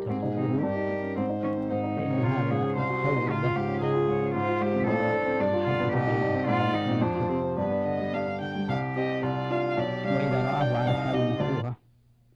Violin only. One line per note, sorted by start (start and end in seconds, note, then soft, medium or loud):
0.08 0.59 G#4 soft
0.63 1.18 A#4 soft
1.17 1.70 C5 medium
1.70 1.78 C5 soft
1.98 2.76 C#5 soft
2.78 2.86 F5 medium
3.04 3.33 D#5 soft
3.31 3.82 F5 medium
3.83 3.91 D#5 medium
4.09 4.34 C#5 medium
4.35 4.86 C5 medium
4.87 5.41 C5 medium
5.40 5.93 D5 medium
5.93 6.48 D#5 medium
6.47 7.03 D5 medium
7.01 7.57 C5 medium
7.58 7.86 B4 medium
7.86 8.15 D#5 medium
8.14 8.41 F5 medium
8.42 8.69 G5 medium
8.70 8.78 F5 medium
8.97 9.23 D#5 medium
9.24 9.53 D5 medium
9.51 9.81 F5 medium
9.79 10.06 D5 medium
10.06 10.62 F5 medium
10.61 10.89 G5 medium
10.87 11.15 F5 medium
11.14 11.42 D#5 medium
11.40 11.63 D5 medium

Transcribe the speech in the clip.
تسره فإن هذا خير له ويحدث به الإنسان من يحب. وإذا رآه على حال مكروهة